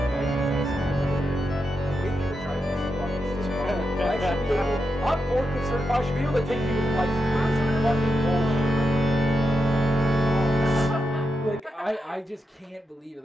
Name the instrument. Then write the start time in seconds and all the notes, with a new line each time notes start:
pipe organ
0.07 C#2 C#3 B5
0.21 F5
0.26 C#4
0.36 C#5
0.50 B4
0.64 F#1 F#2 A5
0.77 F#5
0.91 C#5
1.01 C#4
1.06 A4
1.20 C#3
1.35 F#5
1.49 E5
1.63 F#5
1.76 C#3 C#5
1.90 A4
2.04 F#5
2.19 C#5
2.32 F#1 F#2 B5
2.46 B4
2.61 D5
2.71 D4
2.76 F#5
2.91 B4
3.06 C#5
3.20 B4
3.34 F#3
3.49 F#3 D5
3.65 F#5
3.80 B4
3.96 D5
4.10 F#1 F#2 B5
4.27 B4
4.44 C#5
4.55 C#4
4.61 F5
4.78 B4
4.96 C#5
5.15 B4
5.35 C#3
5.55 C#3 C#5
5.77 F5
5.99 B4
6.23 C#5
6.46 F#1 F#2 C#3 A3 C#4 F#4 A4